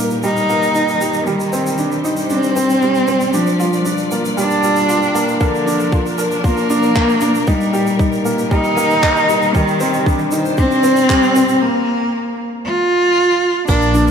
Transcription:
Already playing: string section A#2 D#3 G3 A#4, felt piano A#3 D#4 G4
0.10 string section D#5, shaker
0.23 felt piano G3, cello D#4, shaker
0.37 shaker
0.49 felt piano A#3, shaker
0.63 shaker
0.75 felt piano D#4, shaker
0.88 shaker
1.01 felt piano G4, shaker
1.13 shaker
1.27 cello D#3, felt piano G3, shaker
1.40 shaker
1.53 felt piano C4, string section C5, shaker
1.67 shaker
1.78 felt piano D4, shaker
1.84 string section D5
1.92 shaker
2.04 felt piano D#4, shaker
2.17 shaker
2.30 cello C4, felt piano D4, shaker
2.43 shaker
2.56 felt piano C4, shaker
2.70 shaker
2.82 felt piano G3, shaker
2.95 shaker
3.08 felt piano C4, shaker
3.21 shaker
3.33 cello F3, felt piano D4, shaker
3.47 shaker
3.52 string section F4
3.60 felt piano F4, string section A#4, shaker
3.73 shaker
3.85 felt piano D4, shaker
3.97 shaker
4.11 felt piano A#3, shaker
4.25 shaker
4.37 felt piano G3, cello D4, shaker
4.50 shaker
4.63 felt piano G3, shaker
4.76 shaker
4.89 felt piano F4, shaker
5.02 shaker
5.15 felt piano A#3, shaker
5.28 shaker
5.41 cello D3, string section F3, felt piano A#3, kick, shaker
5.55 string section D4, shaker
5.66 felt piano D4, shaker
5.79 shaker
5.92 felt piano F4, kick, shaker
6.06 shaker
6.18 felt piano A#4, shaker
6.31 shaker
6.44 cello A#3, felt piano F4, kick, shaker
6.57 shaker
6.70 felt piano D4, shaker
6.83 shaker
6.95 felt piano A#3, kick, clap, shaker
7.09 shaker
7.21 felt piano D4, shaker
7.35 shaker
7.47 string section A#2, cello G3, felt piano D#4, kick, shaker
7.61 shaker
7.73 felt piano G4, shaker
7.82 string section G3
7.87 shaker
7.99 string section D#3, felt piano D#4, kick, shaker
8.13 shaker
8.25 felt piano A#3, shaker
8.38 string section D#5, shaker
8.51 felt piano G3, cello D#4, kick, shaker
8.64 shaker
8.77 felt piano A#3, shaker
8.90 shaker
9.03 felt piano D#4, kick, clap, shaker
9.16 shaker
9.29 felt piano G4, shaker
9.42 shaker
9.55 cello D#3, felt piano G3, kick, shaker
9.68 shaker
9.80 felt piano C4, shaker
9.94 shaker
10.06 felt piano D4, kick, shaker
10.19 shaker
10.31 felt piano D#4, string section C5, shaker
10.45 string section D5, shaker
10.58 cello C4, felt piano D4, kick, shaker
10.71 shaker
10.83 felt piano C4, shaker
10.96 shaker
11.10 felt piano G3, kick, clap, shaker
11.23 shaker
11.35 felt piano C4, shaker
11.48 shaker
11.62 cello A#3
12.65 cello F4
13.68 detuned saw bass A#1, string section F3, felt piano A#3, cello D4, kick, crash, shaker
13.82 string section D4, shaker
13.94 felt piano D4, shaker
14.07 shaker

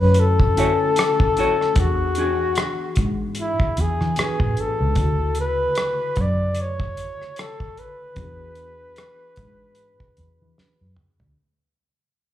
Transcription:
Already playing: fingered electric bass F#2, tine electric piano D3 A3 C#4 E4 F#4, flugelhorn B4
0.14 closed hi-hat
0.20 flugelhorn A4
0.40 kick
0.55 tine electric piano D3 A3 C#4 E4 G#5, hollow-body jazz guitar E4 F#4, closed hi-hat
0.60 hollow-body jazz guitar C#5
0.96 muted hollow-body jazz guitar stroke, cross-stick, closed hi-hat
1.20 kick
1.37 hollow-body jazz guitar E4 F#4 C#5, closed hi-hat
1.61 cross-stick
1.73 fingered electric bass E2, tine electric piano E3 B3 D4, kick, closed hi-hat
1.79 tine electric piano F#4 G#4, flugelhorn F#4
2.15 hollow-body jazz guitar D4 F#4, closed hi-hat
2.19 hollow-body jazz guitar G#4
2.55 cross-stick, closed hi-hat
2.96 fingered electric bass G#2, kick, closed hi-hat
3.35 closed hi-hat
3.41 flugelhorn E4
3.60 kick
3.77 fingered electric bass E2, flugelhorn G#4, closed hi-hat
4.01 fingered electric bass E3, cross-stick
4.16 tine electric piano E3 B3 D4 F#4 B4, flugelhorn G#4, muted fingered electric bass stroke, cross-stick, closed hi-hat
4.40 fingered electric bass A2, kick
4.57 flugelhorn A4, closed hi-hat
4.81 fingered electric bass C#2
4.94 fingered electric bass D2, tine electric piano C#3 D3 A3, kick, closed hi-hat
4.99 tine electric piano E4 F#4
5.35 closed hi-hat
5.41 flugelhorn B4
5.75 cross-stick, closed hi-hat
6.16 fingered electric bass F#2, kick, closed hi-hat
6.21 flugelhorn D5
6.55 closed hi-hat
6.61 flugelhorn C#5
6.80 kick
6.97 closed hi-hat
7.22 cross-stick
7.36 flugelhorn A4, cross-stick, closed hi-hat
7.60 kick
7.77 flugelhorn B4, closed hi-hat
8.15 fingered electric bass E2, tine electric piano E3 B3 D4, kick, closed hi-hat
8.20 tine electric piano F#4 G#4
8.55 closed hi-hat
8.96 cross-stick, closed hi-hat
9.36 fingered electric bass G#2, kick, closed hi-hat
9.75 closed hi-hat
10.00 kick
10.17 fingered electric bass E2, closed hi-hat
10.42 fingered electric bass E3
10.58 muted fingered electric bass stroke, snare
10.81 fingered electric bass F#2
10.97 mid tom
11.20 fingered electric bass D2, floor tom

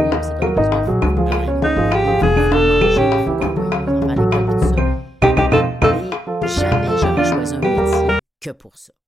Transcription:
Already playing: upright bass D#2
0.00 grand piano D#5
0.12 grand piano D#3 D#4 D#5, high bongo, high conga
0.28 high conga
0.42 grand piano F#3 F#4 A#4, high bongo, high conga, claves
0.57 upright bass G#1, grand piano D#3 D#4 D#5, high bongo, high conga
0.72 high bongo, high conga
0.87 upright bass A#1, grand piano F#3 F#4 G#4, high bongo, high conga
1.02 upright bass C#2, high bongo, low bongo, high conga, claves
1.17 grand piano F3 F4 G#4, high bongo, high conga
1.32 high bongo, high conga, claves
1.47 grand piano C#3 C#4 C#5, high conga
1.62 alto saxophone D#4, high bongo, high conga
1.76 upright bass G#1, grand piano F3 F4 G#4, high bongo, high conga
1.91 alto saxophone G4, high bongo, high conga, claves
2.06 grand piano F3 F4 G#4, high bongo, high conga
2.21 upright bass E1, alto saxophone G#4, high bongo, low bongo, high conga
2.36 grand piano D3 D4 D5, high bongo, high conga, claves
2.52 grand piano D3 D4 D5, alto saxophone A4, high bongo, high conga
2.67 high conga
2.81 grand piano G3 G4 B4, high bongo, high conga, claves
2.96 upright bass A1, grand piano C#3 C#4 C#5, alto saxophone G4, high bongo, high conga
3.12 high bongo, high conga
3.26 upright bass C#2, grand piano E3 E4 G4, high bongo, high conga
3.41 upright bass D2, high bongo, low bongo, high conga, claves
3.56 grand piano F#3 F#4 A4, high bongo, high conga
3.72 high bongo, high conga, claves
3.87 grand piano C#3 C#4 C#5, high conga
4.02 high bongo, high conga
4.16 upright bass A1, grand piano F#3 F#4 A4, high bongo, high conga
4.32 high bongo, high conga, claves
4.47 grand piano F#3 F#4 A4, high bongo, high conga
4.62 upright bass C2, high bongo, low bongo, high conga
4.76 grand piano C3 C4 C5, high bongo, high conga, claves
5.22 upright bass C2, grand piano C4 D#4 G4, alto saxophone G4, low bongo, low conga, claves
5.36 upright bass C2, grand piano C4 D#4 G4, alto saxophone G4, low bongo, low conga, claves
5.51 upright bass F2, grand piano C4 D#4 F4, alto saxophone A4, low bongo, low conga, claves
5.81 upright bass F2, grand piano C4 D#4 F4, alto saxophone A4, low bongo, low conga, claves
6.12 high bongo, high conga, claves
6.27 grand piano F3 F4 A4, high conga
6.42 alto saxophone F4, high bongo, high conga
6.56 upright bass F2, grand piano D3 D4 D5, high bongo, high conga
6.72 high bongo, high conga, low conga, claves
6.87 grand piano F3 F4 A4, alto saxophone A4, high bongo, high conga
7.01 upright bass E2, alto saxophone G4, high bongo, low bongo, high conga
7.17 grand piano D3 D4 D5, alto saxophone F4, high bongo, high conga, claves
7.32 grand piano D3 D4 D5, high bongo, high conga
7.47 high conga
7.62 grand piano G3 G4 B4, alto saxophone G4, high bongo, high conga, claves
7.77 upright bass D#2, grand piano G3 G4 A#4, high bongo, high conga
7.92 high bongo, high conga
8.07 grand piano G3 G4 A#4, alto saxophone A#4, high bongo, high conga

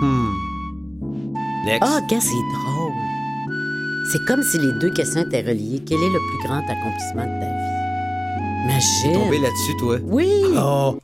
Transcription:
Already playing: tine electric piano C#2 E3 F3 G#3 B3 D4, flute C#6
1.01 tine electric piano C#3 G#3 A3 B3 C#4 E4
1.35 flute A5
2.23 tine electric piano C#3 G#3 A3 B3 C#4 E4, flute B5
2.88 flute A5
3.46 tine electric piano D3 A3 C#4 E4 F#4, flute F#6
4.68 tine electric piano D3 A3 C#4 E4 F4
4.76 tine electric piano F#4
5.91 tine electric piano F#2 G#3 B3 C#4 E4 G#4, flute C#6
5.98 tine electric piano A3
6.40 flute A5
6.55 flute G#5
7.01 flute F#5
7.13 tine electric piano F#2 A3 B3 C#4 E4 G#4, flute F#5
8.35 tine electric piano F#2 A3 B3 C#4 E4 F#4
8.39 tine electric piano G#3, flute G#5
8.85 flute A5
9.30 flute B5
9.58 tine electric piano F#2 A3 B3 C#4 E4 G#4
10.49 tine electric piano B3 C#4 E4 G#4

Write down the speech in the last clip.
Hmm. Next. Ah, gars, c'est drôle? C'est comme si les deux questions étaient reliées. Quel est le plus grand accomplissement de ta vie? J'ai Imagine. tombé là-dessus, toi. Oui. Oh!